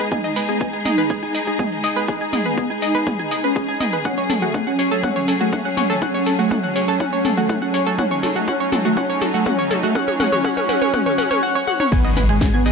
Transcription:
Already playing: G#3 D#4 G#4
0.12 D#4 G#5, kick, mid tom, shaker
0.24 D#5, shaker
0.36 B4, open hi-hat, shaker
0.49 B3 G#4, shaker
0.61 G#5, kick, shaker
0.73 D#4 G#5, shaker
0.85 D#5, mid tom, open hi-hat, shaker
0.98 B4, shaker
1.10 G#4, kick, shaker
1.23 D#4 G#5, shaker
1.35 D#5, open hi-hat, shaker
1.47 D#4 G#4, shaker
1.59 G#4, kick, mid tom, shaker
1.72 shaker
1.84 D#5, open hi-hat, shaker
1.96 B4, shaker
2.08 D#4 G#4, kick, shaker
2.21 G#5, shaker
2.33 D#5, mid tom, open hi-hat, shaker
2.46 B3 B4, shaker
2.58 G#4, kick, shaker
2.70 D#4 G#5, shaker
2.82 D#5, open hi-hat, shaker
2.95 B4, shaker
3.07 G#4, kick, mid tom, shaker
3.19 D#4 G#5, shaker
3.31 D#5, open hi-hat, shaker
3.44 C#4 B4, shaker
3.56 G#4, kick, shaker
3.68 G#5, shaker
3.81 D#5, mid tom, open hi-hat, shaker
3.93 B4, shaker
4.05 F#3 C#4 F#5, kick, mid tom, shaker
4.18 C#5, shaker
4.30 A4, mid tom, open hi-hat, shaker
4.42 A3 F#4, shaker
4.54 F#5, kick, mid tom, shaker
4.67 C#4 F#5, shaker
4.79 C#5, open hi-hat, shaker
4.91 A4, shaker
5.03 C#4 F#5, kick, mid tom, shaker
5.16 C#5, shaker
5.28 A4, open hi-hat, shaker
5.41 A3 F#4, shaker
5.53 F#5, kick, mid tom, shaker
5.65 C#4 F#5, shaker
5.77 C#5, mid tom, open hi-hat, shaker
5.90 A4, shaker
6.02 C#4 F#5, kick, mid tom, shaker
6.14 C#5, shaker
6.26 A4, open hi-hat, shaker
6.39 A3 F#4, shaker
6.51 F#5, kick, mid tom, shaker
6.63 C#4 F#5, shaker
6.76 C#5, open hi-hat, shaker
6.88 A4, shaker
7.00 C#4 F#5, kick, mid tom, shaker
7.13 C#5, shaker
7.25 A4, mid tom, open hi-hat, shaker
7.37 A3 F#4, shaker
7.49 F#5, kick, mid tom, shaker
7.62 C#4 F#5, shaker
7.74 C#5, open hi-hat, shaker
7.87 A4, shaker
7.99 C#4 D#4 F#5, kick, mid tom, shaker
8.11 C#5, shaker
8.23 A4, open hi-hat, mid tom, shaker
8.36 A3 F#4, shaker
8.48 C#4 F#5, kick, mid tom, shaker
8.60 C#5, shaker
8.72 A4, mid tom, open hi-hat, shaker
8.85 A3 F#4, shaker
8.97 C#4 F#5, kick, mid tom, shaker
9.09 C#5, shaker
9.21 A4, open hi-hat, mid tom, shaker
9.34 A3 F#4, shaker
9.46 C#4 F#5, kick, mid tom, shaker
9.59 C#5, shaker
9.71 A4, open hi-hat, mid tom, shaker
9.83 A3 F#4, shaker
9.95 C#4 F#5, kick, mid tom, shaker
10.08 C#5, mid tom, shaker
10.20 C#4 F#5, mid tom, open hi-hat, shaker
10.32 C#5, mid tom, shaker
10.44 C#4 F#5, kick, mid tom, shaker
10.57 C#5, mid tom, shaker
10.69 C#4 F#5, open hi-hat, mid tom, shaker
10.82 C#5, mid tom, shaker
10.94 C#4 F#5, kick, mid tom, shaker
11.06 C#5, mid tom, shaker
11.18 C#4 F#5, open hi-hat, mid tom, shaker
11.31 C#5, mid tom, shaker
11.43 F#5
11.55 C#5
11.67 F#5, high tom
11.80 C#5, mid tom
11.92 G#1 G#3 B3 D#4 G#4 G#5, kick, cross-stick, crash, impact, shaker
12.05 D#5, shaker
12.17 B4, mid tom, open hi-hat
12.29 G#3 G#4, cross-stick, shaker
12.41 G#5, kick, snare, shaker
12.54 B3 G#5, shaker
12.66 D#5, cross-stick, open hi-hat, shaker

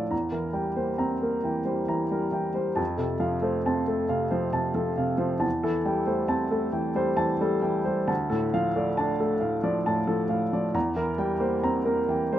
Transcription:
Already playing: A2 F3 A3 D4 A4 D5 F5 A5
0.11 E2 A#5
0.32 E3 A#4
0.53 G3 G5
0.76 A#3 C5
0.98 C4 A#5
1.23 A#3 A#4
1.44 E3 G5
1.65 G3 C5
1.88 E3 A#5
2.11 G3 A#4
2.32 E3 G5
2.54 G3 C5
2.76 F2 A5
2.97 C3 A4
3.20 F3 F5
3.42 A3 C5
3.66 C4 A5
3.87 A3 A4
4.09 C3 F5
4.31 F3 C5
4.52 C3 A5
4.74 F3 A4
4.98 C3 F5
5.18 F3 C5
5.39 E2 A5
5.63 E3 A4
5.85 G3 G5
6.06 A3 C5
6.28 C4 A5
6.51 A3 A4
6.72 E3 G5
6.95 G3 C5
7.17 E3 A5
7.41 G3 A4
7.62 E3 G5
7.85 G3 C5
8.07 D2 A5
8.30 A2 A4
8.54 F3 F5
8.76 A3 D5
8.97 D4 A5
9.20 A3 A4
9.41 A2 F5
9.63 F3 D5
9.86 A2 A5
10.07 F3 A4
10.29 A2 F5
10.53 F3 D5
10.74 E2 A#5
10.96 E3 A#4
11.18 G3 G5
11.40 A#3 C5
11.63 C4 A#5
11.85 A#3 A#4
12.08 E3 G5
12.32 G3 C5

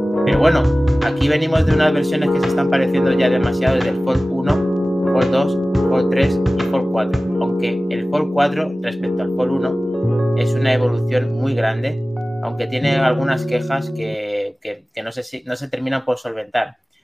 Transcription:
Already playing: G#3 D#4 F#4 A#4 B4 D#5
0.13 G#3 D#4 F#4 A#4, cajon slap
0.17 C#5
0.26 C#3 C#4 D#4 F4
0.31 C#2 B4, cajon slap
0.64 cajon bass
0.88 cajon bass
1.02 cajon slap
1.21 cajon bass
1.35 cajon slap
1.55 F1, cajon bass
1.67 F#3 C#4 F4 G#4, cajon bass
1.72 A#4
2.06 cajon slap
2.23 F#3 C#4 F4 G#4, cajon slap
2.28 A#4
2.43 cajon slap
2.75 cajon slap
2.94 F#3 C#4 F4 G#4 A#4, cajon slap
3.10 cajon slap
3.44 cajon bass
3.67 cajon bass
3.80 cajon slap
4.15 cajon bass
4.47 F#3 C#4 F4 G#4, cajon bass
4.52 C#5
4.84 cajon slap
5.03 F#3 C#4 F4 G#4
5.07 C#5
5.21 cajon slap
5.54 cajon slap
5.73 F#3 C#4 F4 G#4, cajon bass
5.78 A4
5.84 A#4
5.90 cajon slap
6.23 cajon bass
6.46 cajon bass
6.60 cajon slap
6.94 cajon slap
7.14 cajon bass
7.25 F#3 C#4
7.30 F4 G#4
7.35 A#4
9.01 F#3 C#4 F4 G#4
9.06 A#4
9.39 C#4 F#4
9.59 F4 A#4
9.94 G#4 C#5
10.03 A#2 A#3
10.07 D4 F#4 G#4
10.12 B4
10.19 C#5
12.17 F#5
12.82 D#3 A#3
12.86 F4 F#4
12.92 C5
12.97 C#5

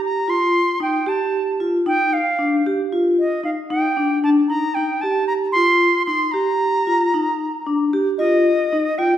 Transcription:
0.05 A#5
0.28 F4 C6
0.80 D#4 G5
1.06 G4 A5
1.60 F4
1.86 D#4 G5
2.13 F5
2.39 D4
2.66 G4
2.92 F4
3.19 D#5
3.44 D#4 F5
3.70 D#4 G5
3.97 D4
4.24 D4 A5
4.48 D#4 A#5
4.75 D#4 G5
5.01 G4 A5
5.27 A#5
5.52 F4 C6
6.06 D#4 C6
6.32 G4 A#5
6.87 F4
7.14 D#4
7.66 D4
7.93 G4
8.18 F4 D#5
8.73 D#4
8.98 F4 G5

